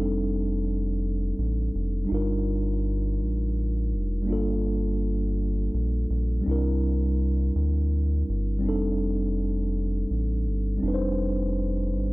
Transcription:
0.00 1.33 F1 loud
0.00 2.03 G3 medium
0.00 2.04 C4 medium
0.00 2.05 D4 medium
0.00 2.06 D#4 medium
0.00 2.08 A4 medium
1.38 1.70 A1 medium
1.75 2.06 F1 medium
2.05 4.21 G3 medium
2.05 4.22 D4 medium
2.09 3.22 G1 loud
2.09 4.23 D#4 medium
2.09 4.24 F4 medium
2.14 4.26 A#4 medium
3.20 3.95 A1 medium
3.93 4.31 F1 medium
4.22 6.39 G3 medium
4.22 6.40 A#3 medium
4.28 5.69 G1 loud
4.28 6.41 D4 medium
4.28 6.43 F4 medium
4.33 6.44 A4 medium
5.74 6.06 A#1 medium
6.10 6.42 A#1 medium
6.41 8.57 G3 medium
6.41 8.58 C4 medium
6.46 7.51 C2 loud
6.46 8.60 D4 medium
6.46 8.61 E4 medium
6.51 8.62 A#4 medium
7.55 8.24 D2 loud
8.29 8.66 G1 medium
8.58 10.75 G3 medium
8.58 10.76 C4 medium
8.64 10.05 F1 loud
8.64 10.78 D4 medium
8.64 10.79 D#4 medium
8.69 10.80 A4 medium
10.10 10.48 A1 medium
10.47 10.79 G1 medium
10.78 12.13 G3 medium
10.78 12.13 C4 medium
10.83 11.93 F1 loud
10.83 12.13 D4 medium
10.83 12.13 D#4 medium
10.88 10.91 B4 medium
10.94 12.13 C5 medium
11.92 12.13 G1 medium

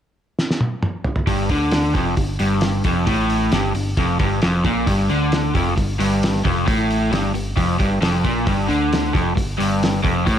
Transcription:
0.39 snare medium
0.51 snare medium
0.61 high tom medium
0.83 mid tom medium
1.04 floor tom medium
1.16 floor tom loud
1.27 1.48 G1 loud
1.27 1.49 G2 medium
1.27 kick loud
1.27 open hi-hat medium
1.49 1.91 D2 medium
1.49 1.94 D3 medium
1.49 kick loud
1.49 open hi-hat medium
1.71 snare loud
1.71 open hi-hat medium
1.94 2.16 F1 medium
1.94 2.16 F2 medium
1.94 kick loud
1.94 open hi-hat medium
2.17 2.38 G1 medium
2.17 2.35 G2 medium
2.17 kick medium
2.17 open hi-hat medium
2.39 2.82 G1 medium
2.39 2.84 G2 medium
2.39 open hi-hat medium
2.61 snare loud
2.61 open hi-hat medium
2.84 3.05 F1 medium
2.84 3.07 F2 medium
2.84 kick loud
2.84 open hi-hat medium
3.07 3.49 A1 medium
3.07 3.51 A2 loud
3.07 kick loud
3.07 open hi-hat medium
3.30 open hi-hat medium
3.52 3.73 G1 loud
3.52 3.74 G2 loud
3.52 snare loud
3.52 open hi-hat medium
3.75 3.96 G1 medium
3.75 3.93 G2 medium
3.75 open hi-hat medium
3.97 4.18 F1 medium
3.97 4.19 F2 loud
3.97 kick loud
3.97 open hi-hat medium
4.19 4.40 G1 medium
4.19 4.41 G2 medium
4.19 kick loud
4.19 open hi-hat medium
4.42 4.64 F1 loud
4.42 4.64 F2 loud
4.42 snare loud
4.42 open hi-hat medium
4.64 4.85 A#1 medium
4.64 4.86 A#2 loud
4.64 kick loud
4.64 open hi-hat soft
4.86 5.08 G1 loud
4.86 5.08 G2 medium
4.86 kick loud
4.86 open hi-hat medium
5.10 5.52 D2 medium
5.10 5.54 D3 medium
5.10 open hi-hat soft
5.32 snare loud
5.32 open hi-hat medium
5.54 5.76 F1 medium
5.54 5.76 F2 loud
5.54 kick loud
5.54 open hi-hat medium
5.76 5.98 G1 medium
5.76 5.94 G2 medium
5.76 kick medium
5.76 open hi-hat medium
5.99 6.41 G1 medium
5.99 6.43 G2 medium
5.99 open hi-hat medium
6.23 snare loud
6.23 open hi-hat medium
6.36 snare soft
6.44 6.66 F1 medium
6.44 6.66 F2 loud
6.44 kick loud
6.44 open hi-hat medium
6.66 7.09 A1 medium
6.66 7.10 A2 loud
6.66 kick loud
6.66 open hi-hat medium
6.91 open hi-hat medium
7.11 7.32 G1 loud
7.11 7.33 G2 loud
7.11 snare loud
7.11 open hi-hat medium
7.33 7.55 G1 medium
7.33 7.52 G2 medium
7.33 open hi-hat medium
7.56 7.78 F1 medium
7.56 7.78 F2 loud
7.56 kick loud
7.56 open hi-hat medium
7.79 8.00 G1 medium
7.79 8.01 G2 medium
7.79 kick loud
7.79 open hi-hat medium
8.01 8.22 F1 medium
8.01 8.23 F2 loud
8.01 snare loud
8.01 open hi-hat medium
8.24 8.45 A#1 medium
8.24 8.46 A#2 medium
8.24 kick medium
8.24 open hi-hat soft
8.46 8.68 G1 medium
8.46 8.68 G2 loud
8.46 kick loud
8.46 open hi-hat medium
8.69 9.11 D2 medium
8.69 9.13 D3 loud
8.69 open hi-hat soft
8.93 snare loud
8.93 open hi-hat medium
9.13 9.35 F1 medium
9.13 9.35 F2 loud
9.13 kick loud
9.13 open hi-hat medium
9.35 9.58 G1 medium
9.35 9.54 G2 medium
9.35 kick medium
9.35 open hi-hat medium
9.58 10.01 G1 medium
9.58 10.03 G2 medium
9.58 open hi-hat medium
9.83 snare loud
9.83 open hi-hat medium
10.03 10.25 F1 medium
10.03 10.25 F2 loud
10.03 kick medium
10.03 open hi-hat medium
10.26 10.38 A1 loud
10.26 10.38 A2 medium
10.26 kick medium
10.26 open hi-hat medium

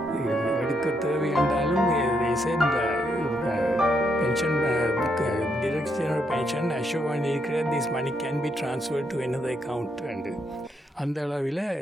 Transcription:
0.00 1.31 A#2 medium
0.00 1.36 E3 medium
0.00 1.18 G3 medium
0.00 0.26 C#4 medium
0.00 0.08 E4 medium
0.00 0.63 G4 medium
0.00 1.32 A#4 medium
0.00 1.36 C5 medium
0.00 1.31 G5 medium
0.00 1.34 A#5 loud
0.00 1.35 C6 loud
0.08 0.36 E4 medium
0.26 0.55 C#4 medium
0.26 0.63 C#5 medium
0.44 0.73 E4 medium
0.62 0.91 G4 medium
0.62 0.98 A#4 medium
0.80 1.09 E4 medium
0.98 1.27 C#4 medium
0.98 1.39 F#4 medium
1.18 1.36 G3 medium
1.35 3.76 D2 medium
1.35 2.66 F4 medium
1.35 1.73 C5 medium
1.35 1.73 F5 medium
1.35 1.75 C6 loud
1.55 1.88 F3 medium
1.76 2.11 A#3 medium
1.76 2.59 A#4 medium
1.76 2.59 F5 medium
1.76 2.63 A#5 medium
1.98 2.33 F4 medium
2.19 2.54 A#3 medium
2.41 2.74 F4 medium
2.60 2.94 A#3 medium
2.60 3.06 A4 medium
2.60 3.75 F5 medium
2.60 3.75 D6 medium
2.60 3.78 F6 loud
2.83 3.13 F4 medium
3.02 3.33 A#3 medium
3.02 3.43 A#4 medium
3.20 3.51 F4 medium
3.41 3.72 A#3 soft
3.41 3.82 C5 medium
3.60 3.79 F3 soft
3.79 4.96 D#2 medium
3.79 5.01 A#4 medium
3.79 4.96 D5 medium
3.79 4.96 G5 medium
3.79 4.99 D6 medium
4.00 4.31 G3 soft
4.19 4.51 C4 soft
4.39 4.71 D#4 soft
4.58 4.91 G4 soft
4.78 4.97 C5 soft
4.97 6.27 F2 medium
4.97 5.40 A4 medium
4.97 6.27 C5 medium
4.97 6.27 A5 medium
4.97 6.29 C6 medium
5.19 5.54 G3 soft
5.41 5.77 A3 soft
5.41 5.87 D5 medium
5.64 6.00 D4 soft
5.85 6.22 G4 soft
5.85 6.32 C5 medium
6.09 6.32 A4 soft
6.30 8.96 A#2 soft
6.30 10.67 A#4 medium
6.30 7.62 C5 medium
6.30 7.62 F5 medium
6.30 7.65 C6 medium
6.53 6.89 A#3 soft
6.76 7.12 D4 soft
7.00 7.35 F4 soft
7.21 7.57 D4 soft
7.45 7.80 A#3 soft
7.66 8.03 F3 soft
7.66 10.25 A#4 soft
7.66 10.25 F5 soft
7.66 10.29 A#5 medium
7.88 8.25 A#3 soft
8.12 8.48 D4 soft
8.35 8.70 F4 soft
8.57 8.92 D4 soft
8.79 9.13 A#3 soft
9.02 9.36 F3 soft
9.22 9.56 A#3 soft
9.45 9.78 D4 soft
9.65 9.99 F4 soft
9.86 10.20 D4 soft
10.08 10.42 A#3 soft
10.28 10.63 F3 soft
10.49 10.67 A#3 soft

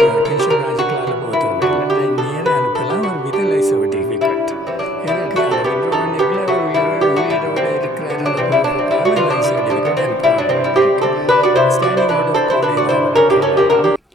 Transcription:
0.00 0.42 C#3 medium
0.00 1.32 E4 soft
0.00 0.25 A#4 loud
0.25 0.39 A4 loud
0.39 0.53 G4 medium
0.50 0.95 D3 medium
0.50 0.78 A#4 medium
0.79 1.32 F#4 loud
1.07 1.51 E3 medium
1.33 1.61 E4 medium
1.62 2.07 D3 medium
1.62 3.30 D4 soft
1.62 1.89 F#4 medium
1.90 2.17 G4 medium
2.18 2.64 B2 medium
2.18 2.45 A4 medium
2.46 2.74 B4 medium
2.75 3.22 A2 medium
2.75 2.90 A4 medium
2.90 3.05 G4 medium
3.03 3.32 F#4 medium
3.33 3.81 G2 medium
3.33 4.78 D4 soft
3.33 4.18 G4 medium
3.92 4.39 A2 soft
4.21 4.63 G3 medium
4.21 4.64 E4 medium
4.50 4.97 F#2 soft
4.67 4.81 E3 soft
4.67 4.80 C4 medium
4.79 5.07 F#3 soft
4.79 5.07 D4 medium
5.07 5.42 E2 medium
5.07 5.35 G3 medium
5.07 5.35 E4 medium
5.36 5.50 A3 medium
5.36 5.51 F#4 medium
5.51 5.84 G2 medium
5.51 5.65 C4 medium
5.51 5.64 A4 medium
5.64 5.91 B3 medium
5.64 5.91 G4 medium
5.92 6.26 F#2 medium
5.92 6.18 D#4 medium
5.92 6.19 A4 medium
6.19 6.46 B3 medium
6.19 6.46 G4 medium
6.34 6.67 F#3 medium
6.48 6.74 A3 medium
6.48 6.74 F#4 medium
6.74 7.19 G2 medium
6.74 7.01 G3 medium
6.74 7.01 E4 medium
7.01 7.15 B3 medium
7.01 7.15 G4 medium
7.16 7.29 A3 medium
7.16 7.30 F#4 medium
7.30 7.73 A2 medium
7.30 7.55 G3 medium
7.30 7.56 E4 medium
7.56 8.07 E3 medium
7.56 8.08 C4 medium
7.83 8.26 B2 medium
8.10 8.23 D3 medium
8.10 8.24 B3 medium
8.26 8.37 F#3 medium
8.26 8.38 D4 medium
8.37 8.70 C3 medium
8.37 8.50 E3 medium
8.37 8.51 C4 medium
8.52 8.64 G3 medium
8.52 8.64 E4 medium
8.64 8.89 F#3 medium
8.64 8.90 D4 medium
8.79 9.06 C4 medium
8.91 9.04 G3 medium
8.91 9.04 E4 medium
9.05 9.17 A3 medium
9.05 9.16 F#4 medium
9.16 9.49 D3 medium
9.16 9.30 B3 medium
9.16 9.30 F4 loud
9.30 9.44 F3 medium
9.30 9.43 D4 medium
9.44 9.69 G3 medium
9.44 9.69 E4 medium
9.57 9.69 D4 medium
9.70 9.83 F3 medium
9.70 9.83 D4 medium
9.85 9.97 D3 medium
9.85 9.96 B3 medium
9.97 10.22 E3 medium
9.97 10.22 C4 medium
10.23 10.36 G3 medium
10.23 10.37 E4 medium
10.38 10.50 F#3 medium
10.38 10.49 D4 medium
10.49 10.92 C3 medium
10.49 10.63 E3 medium
10.49 10.63 C4 medium
10.64 10.77 G3 medium
10.64 10.77 E4 medium
10.76 11.01 C4 medium
10.76 11.01 G4 medium
11.01 11.45 D3 medium
11.01 11.28 C4 medium
11.01 11.28 A4 medium
11.29 11.42 D4 medium
11.29 11.42 B4 loud
11.43 11.56 F#4 medium
11.43 11.55 D5 medium
11.56 11.99 C3 medium
11.56 11.81 E4 medium
11.56 11.82 C5 loud
11.82 11.96 F#4 medium
11.82 11.96 D5 loud
11.97 12.09 E4 medium
11.97 12.08 C5 medium
12.09 12.52 E3 medium
12.09 12.34 D4 medium
12.09 12.34 B4 medium
12.34 12.48 C4 medium
12.34 12.48 A4 loud
12.50 12.63 E4 medium
12.50 12.62 C5 medium
12.62 13.06 D3 medium
12.62 12.76 D4 medium
12.62 12.76 B4 medium
12.77 12.90 F#4 medium
12.77 12.88 D5 medium
12.89 13.15 E4 medium
12.89 13.15 C5 loud
13.15 13.59 C#3 medium
13.15 13.29 C#4 medium
13.15 13.29 A#4 loud
13.30 13.43 A#3 medium
13.30 13.42 G4 medium
13.42 13.55 C#4 medium
13.42 13.56 A4 medium
13.57 13.70 A#3 medium
13.57 13.69 G4 medium
13.70 13.96 D3 medium
13.70 13.82 D4 medium
13.70 13.83 A#4 medium
13.84 13.96 A#3 medium
13.84 13.96 G4 medium

